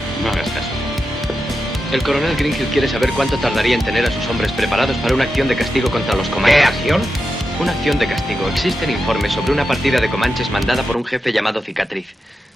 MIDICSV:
0, 0, Header, 1, 7, 480
1, 0, Start_track
1, 0, Tempo, 514580
1, 909, Time_signature, 4, 2, 24, 8
1, 10216, End_track
2, 0, Start_track
2, 0, Title_t, "Lead electric guitar"
2, 0, Program_c, 0, 29
2, 0, Note_on_c, 0, 74, 93
2, 437, Note_off_c, 0, 74, 0
2, 441, Note_on_c, 0, 77, 111
2, 675, Note_off_c, 0, 77, 0
2, 679, Note_on_c, 0, 74, 101
2, 1357, Note_off_c, 0, 74, 0
2, 1396, Note_on_c, 0, 74, 95
2, 1628, Note_on_c, 0, 72, 90
2, 1640, Note_off_c, 0, 74, 0
2, 1873, Note_on_c, 0, 74, 91
2, 1876, Note_off_c, 0, 72, 0
2, 2107, Note_on_c, 0, 72, 92
2, 2119, Note_off_c, 0, 74, 0
2, 2355, Note_on_c, 0, 74, 102
2, 2356, Note_off_c, 0, 72, 0
2, 2688, Note_off_c, 0, 74, 0
2, 2825, Note_on_c, 0, 82, 126
2, 3182, Note_on_c, 0, 81, 117
2, 3199, Note_off_c, 0, 82, 0
2, 3542, Note_off_c, 0, 81, 0
2, 3545, Note_on_c, 0, 79, 93
2, 3776, Note_on_c, 0, 75, 98
2, 3796, Note_off_c, 0, 79, 0
2, 4022, Note_off_c, 0, 75, 0
2, 4026, Note_on_c, 0, 77, 88
2, 4263, Note_on_c, 0, 79, 94
2, 4276, Note_off_c, 0, 77, 0
2, 4498, Note_on_c, 0, 77, 95
2, 4515, Note_off_c, 0, 79, 0
2, 4728, Note_off_c, 0, 77, 0
2, 4746, Note_on_c, 0, 75, 110
2, 5195, Note_off_c, 0, 75, 0
2, 5221, Note_on_c, 0, 75, 90
2, 5288, Note_off_c, 0, 75, 0
2, 5470, Note_on_c, 0, 74, 92
2, 5712, Note_off_c, 0, 74, 0
2, 5715, Note_on_c, 0, 75, 98
2, 5937, Note_off_c, 0, 75, 0
2, 5965, Note_on_c, 0, 74, 94
2, 6206, Note_off_c, 0, 74, 0
2, 6210, Note_on_c, 0, 75, 92
2, 6537, Note_off_c, 0, 75, 0
2, 6687, Note_on_c, 0, 77, 106
2, 7039, Note_on_c, 0, 79, 110
2, 7051, Note_off_c, 0, 77, 0
2, 7390, Note_off_c, 0, 79, 0
2, 7401, Note_on_c, 0, 79, 99
2, 7877, Note_on_c, 0, 77, 105
2, 7891, Note_off_c, 0, 79, 0
2, 8352, Note_on_c, 0, 81, 90
2, 8369, Note_off_c, 0, 77, 0
2, 9755, Note_off_c, 0, 81, 0
2, 10216, End_track
3, 0, Start_track
3, 0, Title_t, "Distorted electric guitar"
3, 0, Program_c, 1, 30
3, 0, Note_on_c, 1, 38, 74
3, 0, Note_on_c, 1, 45, 72
3, 0, Note_on_c, 1, 50, 88
3, 410, Note_off_c, 1, 38, 0
3, 410, Note_off_c, 1, 50, 0
3, 417, Note_off_c, 1, 45, 0
3, 421, Note_on_c, 1, 38, 81
3, 434, Note_on_c, 1, 45, 84
3, 444, Note_on_c, 1, 50, 90
3, 891, Note_off_c, 1, 38, 0
3, 897, Note_off_c, 1, 45, 0
3, 901, Note_on_c, 1, 38, 96
3, 902, Note_off_c, 1, 50, 0
3, 913, Note_on_c, 1, 45, 103
3, 924, Note_on_c, 1, 50, 113
3, 1611, Note_off_c, 1, 38, 0
3, 1611, Note_off_c, 1, 50, 0
3, 1617, Note_off_c, 1, 45, 0
3, 1623, Note_on_c, 1, 50, 82
3, 1636, Note_on_c, 1, 45, 83
3, 1646, Note_on_c, 1, 38, 72
3, 2332, Note_off_c, 1, 38, 0
3, 2332, Note_off_c, 1, 50, 0
3, 2339, Note_off_c, 1, 45, 0
3, 2343, Note_on_c, 1, 38, 70
3, 2356, Note_on_c, 1, 45, 84
3, 2366, Note_on_c, 1, 50, 99
3, 2812, Note_off_c, 1, 38, 0
3, 2819, Note_off_c, 1, 45, 0
3, 2821, Note_on_c, 1, 39, 96
3, 2824, Note_off_c, 1, 50, 0
3, 2834, Note_on_c, 1, 46, 113
3, 2847, Note_on_c, 1, 51, 103
3, 3534, Note_off_c, 1, 51, 0
3, 3538, Note_off_c, 1, 46, 0
3, 3538, Note_on_c, 1, 51, 79
3, 3550, Note_on_c, 1, 46, 75
3, 3559, Note_off_c, 1, 39, 0
3, 3563, Note_on_c, 1, 39, 68
3, 4246, Note_off_c, 1, 39, 0
3, 4251, Note_off_c, 1, 51, 0
3, 4256, Note_off_c, 1, 46, 0
3, 4257, Note_on_c, 1, 39, 86
3, 4273, Note_on_c, 1, 46, 93
3, 4282, Note_on_c, 1, 51, 97
3, 4726, Note_off_c, 1, 39, 0
3, 4737, Note_on_c, 1, 39, 93
3, 4738, Note_off_c, 1, 46, 0
3, 4743, Note_off_c, 1, 51, 0
3, 4751, Note_on_c, 1, 46, 96
3, 4764, Note_on_c, 1, 51, 111
3, 5451, Note_off_c, 1, 39, 0
3, 5451, Note_off_c, 1, 51, 0
3, 5458, Note_off_c, 1, 46, 0
3, 5462, Note_on_c, 1, 51, 93
3, 5475, Note_on_c, 1, 46, 68
3, 5486, Note_on_c, 1, 39, 66
3, 6168, Note_off_c, 1, 39, 0
3, 6173, Note_off_c, 1, 51, 0
3, 6179, Note_on_c, 1, 39, 80
3, 6180, Note_off_c, 1, 46, 0
3, 6192, Note_on_c, 1, 46, 80
3, 6206, Note_on_c, 1, 51, 84
3, 6652, Note_off_c, 1, 39, 0
3, 6658, Note_off_c, 1, 46, 0
3, 6661, Note_on_c, 1, 41, 96
3, 6665, Note_off_c, 1, 51, 0
3, 6673, Note_on_c, 1, 48, 95
3, 6687, Note_on_c, 1, 53, 111
3, 7370, Note_off_c, 1, 53, 0
3, 7374, Note_on_c, 1, 53, 84
3, 7376, Note_off_c, 1, 48, 0
3, 7387, Note_on_c, 1, 48, 83
3, 7396, Note_off_c, 1, 41, 0
3, 7400, Note_on_c, 1, 41, 78
3, 8087, Note_off_c, 1, 41, 0
3, 8089, Note_off_c, 1, 53, 0
3, 8096, Note_off_c, 1, 48, 0
3, 8098, Note_on_c, 1, 41, 88
3, 8111, Note_on_c, 1, 48, 75
3, 8124, Note_on_c, 1, 53, 91
3, 8571, Note_off_c, 1, 41, 0
3, 8578, Note_off_c, 1, 48, 0
3, 8580, Note_on_c, 1, 41, 91
3, 8584, Note_off_c, 1, 53, 0
3, 8592, Note_on_c, 1, 48, 100
3, 8605, Note_on_c, 1, 53, 105
3, 9292, Note_off_c, 1, 41, 0
3, 9292, Note_off_c, 1, 53, 0
3, 9298, Note_off_c, 1, 48, 0
3, 9303, Note_on_c, 1, 53, 94
3, 9317, Note_on_c, 1, 48, 89
3, 9327, Note_on_c, 1, 41, 68
3, 10012, Note_off_c, 1, 41, 0
3, 10013, Note_off_c, 1, 53, 0
3, 10020, Note_off_c, 1, 48, 0
3, 10023, Note_on_c, 1, 41, 85
3, 10038, Note_on_c, 1, 48, 84
3, 10048, Note_on_c, 1, 53, 92
3, 10216, Note_off_c, 1, 41, 0
3, 10216, Note_off_c, 1, 48, 0
3, 10216, Note_off_c, 1, 53, 0
3, 10216, End_track
4, 0, Start_track
4, 0, Title_t, "Distorted electric guitar"
4, 0, Program_c, 2, 30
4, 0, Note_on_c, 2, 38, 87
4, 0, Note_on_c, 2, 45, 74
4, 0, Note_on_c, 2, 50, 98
4, 892, Note_off_c, 2, 38, 0
4, 898, Note_off_c, 2, 45, 0
4, 903, Note_off_c, 2, 50, 0
4, 906, Note_on_c, 2, 38, 87
4, 917, Note_on_c, 2, 45, 96
4, 927, Note_on_c, 2, 50, 99
4, 1850, Note_off_c, 2, 38, 0
4, 1859, Note_off_c, 2, 45, 0
4, 1861, Note_on_c, 2, 38, 87
4, 1864, Note_off_c, 2, 50, 0
4, 1874, Note_on_c, 2, 45, 94
4, 1883, Note_on_c, 2, 50, 104
4, 2812, Note_off_c, 2, 38, 0
4, 2818, Note_off_c, 2, 45, 0
4, 2819, Note_on_c, 2, 39, 84
4, 2823, Note_off_c, 2, 50, 0
4, 2832, Note_on_c, 2, 46, 104
4, 2840, Note_on_c, 2, 51, 101
4, 3773, Note_off_c, 2, 39, 0
4, 3777, Note_off_c, 2, 46, 0
4, 3777, Note_on_c, 2, 39, 90
4, 3788, Note_on_c, 2, 46, 91
4, 3792, Note_off_c, 2, 51, 0
4, 3796, Note_on_c, 2, 51, 91
4, 4730, Note_off_c, 2, 39, 0
4, 4736, Note_off_c, 2, 46, 0
4, 4740, Note_off_c, 2, 51, 0
4, 4740, Note_on_c, 2, 39, 78
4, 4754, Note_on_c, 2, 46, 95
4, 4764, Note_on_c, 2, 51, 92
4, 5692, Note_off_c, 2, 39, 0
4, 5699, Note_off_c, 2, 46, 0
4, 5702, Note_on_c, 2, 39, 86
4, 5704, Note_off_c, 2, 51, 0
4, 5714, Note_on_c, 2, 46, 102
4, 5725, Note_on_c, 2, 51, 94
4, 6653, Note_off_c, 2, 39, 0
4, 6659, Note_off_c, 2, 46, 0
4, 6665, Note_off_c, 2, 51, 0
4, 6665, Note_on_c, 2, 41, 88
4, 6679, Note_on_c, 2, 48, 84
4, 6688, Note_on_c, 2, 53, 94
4, 7609, Note_off_c, 2, 41, 0
4, 7620, Note_on_c, 2, 41, 73
4, 7622, Note_off_c, 2, 48, 0
4, 7626, Note_off_c, 2, 53, 0
4, 7633, Note_on_c, 2, 48, 95
4, 7643, Note_on_c, 2, 53, 98
4, 8572, Note_off_c, 2, 41, 0
4, 8579, Note_off_c, 2, 48, 0
4, 8584, Note_off_c, 2, 53, 0
4, 8586, Note_on_c, 2, 41, 96
4, 8598, Note_on_c, 2, 48, 92
4, 8606, Note_on_c, 2, 53, 91
4, 9532, Note_off_c, 2, 41, 0
4, 9540, Note_off_c, 2, 48, 0
4, 9543, Note_on_c, 2, 41, 85
4, 9545, Note_off_c, 2, 53, 0
4, 9554, Note_on_c, 2, 48, 92
4, 9566, Note_on_c, 2, 53, 89
4, 10216, Note_off_c, 2, 41, 0
4, 10216, Note_off_c, 2, 48, 0
4, 10216, Note_off_c, 2, 53, 0
4, 10216, End_track
5, 0, Start_track
5, 0, Title_t, "French horn"
5, 0, Program_c, 3, 60
5, 5725, Note_on_c, 3, 43, 89
5, 5943, Note_off_c, 3, 43, 0
5, 5951, Note_on_c, 3, 41, 72
5, 6175, Note_off_c, 3, 41, 0
5, 6192, Note_on_c, 3, 43, 86
5, 6527, Note_off_c, 3, 43, 0
5, 6677, Note_on_c, 3, 45, 78
5, 7010, Note_off_c, 3, 45, 0
5, 7030, Note_on_c, 3, 46, 86
5, 7366, Note_off_c, 3, 46, 0
5, 7390, Note_on_c, 3, 48, 84
5, 7838, Note_off_c, 3, 48, 0
5, 7875, Note_on_c, 3, 45, 82
5, 8321, Note_off_c, 3, 45, 0
5, 8342, Note_on_c, 3, 48, 91
5, 9750, Note_off_c, 3, 48, 0
5, 10216, End_track
6, 0, Start_track
6, 0, Title_t, "Picked electric bass"
6, 0, Program_c, 4, 34
6, 0, Note_on_c, 4, 29, 85
6, 98, Note_off_c, 4, 29, 0
6, 186, Note_on_c, 4, 26, 93
6, 335, Note_off_c, 4, 26, 0
6, 430, Note_on_c, 4, 26, 92
6, 578, Note_off_c, 4, 26, 0
6, 671, Note_on_c, 4, 26, 90
6, 819, Note_off_c, 4, 26, 0
6, 911, Note_on_c, 4, 26, 103
6, 1059, Note_off_c, 4, 26, 0
6, 1151, Note_on_c, 4, 26, 89
6, 1299, Note_off_c, 4, 26, 0
6, 1384, Note_on_c, 4, 26, 98
6, 1534, Note_off_c, 4, 26, 0
6, 1627, Note_on_c, 4, 33, 86
6, 1777, Note_off_c, 4, 33, 0
6, 1868, Note_on_c, 4, 26, 92
6, 2017, Note_off_c, 4, 26, 0
6, 2101, Note_on_c, 4, 26, 105
6, 2252, Note_off_c, 4, 26, 0
6, 2341, Note_on_c, 4, 26, 103
6, 2493, Note_off_c, 4, 26, 0
6, 2583, Note_on_c, 4, 26, 93
6, 2734, Note_off_c, 4, 26, 0
6, 2828, Note_on_c, 4, 27, 101
6, 2977, Note_off_c, 4, 27, 0
6, 3066, Note_on_c, 4, 27, 90
6, 3216, Note_off_c, 4, 27, 0
6, 3306, Note_on_c, 4, 27, 89
6, 3456, Note_off_c, 4, 27, 0
6, 3546, Note_on_c, 4, 27, 89
6, 3696, Note_off_c, 4, 27, 0
6, 3789, Note_on_c, 4, 31, 98
6, 3939, Note_off_c, 4, 31, 0
6, 4022, Note_on_c, 4, 27, 102
6, 4173, Note_off_c, 4, 27, 0
6, 4267, Note_on_c, 4, 27, 104
6, 4417, Note_off_c, 4, 27, 0
6, 4506, Note_on_c, 4, 27, 88
6, 4656, Note_off_c, 4, 27, 0
6, 4747, Note_on_c, 4, 27, 94
6, 4897, Note_off_c, 4, 27, 0
6, 4987, Note_on_c, 4, 27, 96
6, 5137, Note_off_c, 4, 27, 0
6, 5221, Note_on_c, 4, 27, 81
6, 5373, Note_off_c, 4, 27, 0
6, 5470, Note_on_c, 4, 34, 87
6, 5620, Note_off_c, 4, 34, 0
6, 5708, Note_on_c, 4, 27, 100
6, 5858, Note_off_c, 4, 27, 0
6, 5942, Note_on_c, 4, 27, 99
6, 6094, Note_off_c, 4, 27, 0
6, 6178, Note_on_c, 4, 27, 91
6, 6331, Note_off_c, 4, 27, 0
6, 6417, Note_on_c, 4, 27, 88
6, 6571, Note_off_c, 4, 27, 0
6, 6670, Note_on_c, 4, 29, 107
6, 6820, Note_off_c, 4, 29, 0
6, 6908, Note_on_c, 4, 29, 96
6, 7058, Note_off_c, 4, 29, 0
6, 7141, Note_on_c, 4, 29, 89
6, 7294, Note_off_c, 4, 29, 0
6, 7392, Note_on_c, 4, 29, 90
6, 7541, Note_off_c, 4, 29, 0
6, 7627, Note_on_c, 4, 33, 94
6, 7778, Note_off_c, 4, 33, 0
6, 7868, Note_on_c, 4, 29, 94
6, 8019, Note_off_c, 4, 29, 0
6, 8107, Note_on_c, 4, 29, 100
6, 8258, Note_off_c, 4, 29, 0
6, 8347, Note_on_c, 4, 29, 93
6, 8497, Note_off_c, 4, 29, 0
6, 8587, Note_on_c, 4, 29, 96
6, 8738, Note_off_c, 4, 29, 0
6, 8830, Note_on_c, 4, 29, 98
6, 8980, Note_off_c, 4, 29, 0
6, 9072, Note_on_c, 4, 29, 92
6, 9221, Note_off_c, 4, 29, 0
6, 9306, Note_on_c, 4, 36, 100
6, 9457, Note_off_c, 4, 36, 0
6, 9549, Note_on_c, 4, 29, 98
6, 9699, Note_off_c, 4, 29, 0
6, 9793, Note_on_c, 4, 29, 98
6, 9941, Note_off_c, 4, 29, 0
6, 10031, Note_on_c, 4, 29, 94
6, 10180, Note_off_c, 4, 29, 0
6, 10216, End_track
7, 0, Start_track
7, 0, Title_t, "Drums"
7, 312, Note_on_c, 9, 36, 88
7, 405, Note_off_c, 9, 36, 0
7, 430, Note_on_c, 9, 52, 70
7, 433, Note_on_c, 9, 38, 113
7, 523, Note_off_c, 9, 52, 0
7, 527, Note_off_c, 9, 38, 0
7, 914, Note_on_c, 9, 36, 122
7, 917, Note_on_c, 9, 52, 65
7, 1007, Note_off_c, 9, 36, 0
7, 1010, Note_off_c, 9, 52, 0
7, 1153, Note_on_c, 9, 36, 89
7, 1247, Note_off_c, 9, 36, 0
7, 1394, Note_on_c, 9, 52, 61
7, 1398, Note_on_c, 9, 38, 100
7, 1487, Note_off_c, 9, 52, 0
7, 1491, Note_off_c, 9, 38, 0
7, 1632, Note_on_c, 9, 36, 101
7, 1725, Note_off_c, 9, 36, 0
7, 1867, Note_on_c, 9, 52, 77
7, 1870, Note_on_c, 9, 36, 113
7, 1961, Note_off_c, 9, 52, 0
7, 1963, Note_off_c, 9, 36, 0
7, 2229, Note_on_c, 9, 36, 96
7, 2322, Note_off_c, 9, 36, 0
7, 2346, Note_on_c, 9, 52, 65
7, 2350, Note_on_c, 9, 38, 113
7, 2439, Note_off_c, 9, 52, 0
7, 2443, Note_off_c, 9, 38, 0
7, 2828, Note_on_c, 9, 36, 107
7, 2828, Note_on_c, 9, 49, 102
7, 2828, Note_on_c, 9, 52, 72
7, 2921, Note_off_c, 9, 36, 0
7, 2921, Note_off_c, 9, 49, 0
7, 2921, Note_off_c, 9, 52, 0
7, 3068, Note_on_c, 9, 36, 85
7, 3161, Note_off_c, 9, 36, 0
7, 3306, Note_on_c, 9, 52, 56
7, 3309, Note_on_c, 9, 38, 109
7, 3399, Note_off_c, 9, 52, 0
7, 3403, Note_off_c, 9, 38, 0
7, 3549, Note_on_c, 9, 36, 102
7, 3643, Note_off_c, 9, 36, 0
7, 3789, Note_on_c, 9, 36, 125
7, 3790, Note_on_c, 9, 52, 68
7, 3882, Note_off_c, 9, 36, 0
7, 3883, Note_off_c, 9, 52, 0
7, 4150, Note_on_c, 9, 36, 99
7, 4243, Note_off_c, 9, 36, 0
7, 4271, Note_on_c, 9, 52, 64
7, 4275, Note_on_c, 9, 38, 105
7, 4364, Note_off_c, 9, 52, 0
7, 4368, Note_off_c, 9, 38, 0
7, 4749, Note_on_c, 9, 36, 123
7, 4749, Note_on_c, 9, 52, 69
7, 4842, Note_off_c, 9, 36, 0
7, 4842, Note_off_c, 9, 52, 0
7, 4989, Note_on_c, 9, 36, 73
7, 5082, Note_off_c, 9, 36, 0
7, 5229, Note_on_c, 9, 52, 64
7, 5233, Note_on_c, 9, 38, 109
7, 5323, Note_off_c, 9, 52, 0
7, 5326, Note_off_c, 9, 38, 0
7, 5469, Note_on_c, 9, 36, 97
7, 5562, Note_off_c, 9, 36, 0
7, 5707, Note_on_c, 9, 52, 78
7, 5709, Note_on_c, 9, 36, 114
7, 5801, Note_off_c, 9, 52, 0
7, 5802, Note_off_c, 9, 36, 0
7, 6070, Note_on_c, 9, 36, 94
7, 6164, Note_off_c, 9, 36, 0
7, 6195, Note_on_c, 9, 38, 71
7, 6288, Note_off_c, 9, 38, 0
7, 6428, Note_on_c, 9, 45, 107
7, 6522, Note_off_c, 9, 45, 0
7, 6551, Note_on_c, 9, 38, 92
7, 6644, Note_off_c, 9, 38, 0
7, 6671, Note_on_c, 9, 36, 116
7, 6671, Note_on_c, 9, 52, 68
7, 6671, Note_on_c, 9, 57, 116
7, 6764, Note_off_c, 9, 36, 0
7, 6765, Note_off_c, 9, 52, 0
7, 6765, Note_off_c, 9, 57, 0
7, 6910, Note_on_c, 9, 36, 85
7, 7003, Note_off_c, 9, 36, 0
7, 7145, Note_on_c, 9, 52, 59
7, 7149, Note_on_c, 9, 38, 113
7, 7238, Note_off_c, 9, 52, 0
7, 7242, Note_off_c, 9, 38, 0
7, 7391, Note_on_c, 9, 36, 103
7, 7484, Note_off_c, 9, 36, 0
7, 7628, Note_on_c, 9, 52, 67
7, 7630, Note_on_c, 9, 36, 114
7, 7721, Note_off_c, 9, 52, 0
7, 7723, Note_off_c, 9, 36, 0
7, 7990, Note_on_c, 9, 36, 90
7, 8083, Note_off_c, 9, 36, 0
7, 8109, Note_on_c, 9, 52, 68
7, 8112, Note_on_c, 9, 38, 118
7, 8202, Note_off_c, 9, 52, 0
7, 8206, Note_off_c, 9, 38, 0
7, 8591, Note_on_c, 9, 36, 115
7, 8591, Note_on_c, 9, 52, 64
7, 8684, Note_off_c, 9, 36, 0
7, 8685, Note_off_c, 9, 52, 0
7, 8832, Note_on_c, 9, 36, 82
7, 8926, Note_off_c, 9, 36, 0
7, 9071, Note_on_c, 9, 52, 54
7, 9075, Note_on_c, 9, 38, 97
7, 9164, Note_off_c, 9, 52, 0
7, 9168, Note_off_c, 9, 38, 0
7, 9309, Note_on_c, 9, 36, 106
7, 9403, Note_off_c, 9, 36, 0
7, 9546, Note_on_c, 9, 52, 69
7, 9549, Note_on_c, 9, 36, 124
7, 9640, Note_off_c, 9, 52, 0
7, 9643, Note_off_c, 9, 36, 0
7, 9910, Note_on_c, 9, 36, 101
7, 10003, Note_off_c, 9, 36, 0
7, 10020, Note_on_c, 9, 52, 70
7, 10024, Note_on_c, 9, 38, 120
7, 10113, Note_off_c, 9, 52, 0
7, 10117, Note_off_c, 9, 38, 0
7, 10216, End_track
0, 0, End_of_file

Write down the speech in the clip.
No hagas caso. El coronel Greenhill quiere saber cuánto tardaría en tener a sus hombres preparados para una acción de castigo contra los comanches. ¿Qué acción? Una acción de castigo. Existen informes sobre una partida de comanches mandada por un jefe llamado Cicatriz,